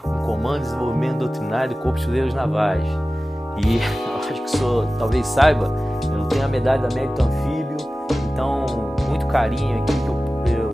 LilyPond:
<<
  \new Staff \with { instrumentName = "Tonewheel organ" } { \time 12/8 \key gis \minor \tempo 4. = 67 <cis' dis' g' ais'>1. | <b dis' fis' gis'>1. | <b cis' e' gis'>1. | }
  \new Staff \with { instrumentName = "Fingered electric bass" } { \clef bass \time 12/8 \key gis \minor dis,4. dis4. dis,4 dis8 dis,4. | gis,,8 r4 gis,,4. gis,,4 dis,8 gis,,4. | cis,8 r4 cis,4. cis,4 gis,,8 cis,4. | }
  \new DrumStaff \with { instrumentName = "Drums" } \drummode { \time 12/8 r4. r4. r4. r4. | <cymc bd>4 hh8 <hh sn>4 <hh bd>8 <hh bd>4 hh8 <hh sn>4 hh8 | <hh bd>4 hh8 <hh sn>4 hh8 <hh bd sn>4 hh8 <hh sn>4 <hh bd>8 | }
>>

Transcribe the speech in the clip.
com o Comando de Desenvolvimento Doutrinário do Corpo de Fuzileiros Navais. E acho que o senhor talvez saiba, eu tenho a medalha da Mérito Anfíbio então, muito carinho aqui que eu, eu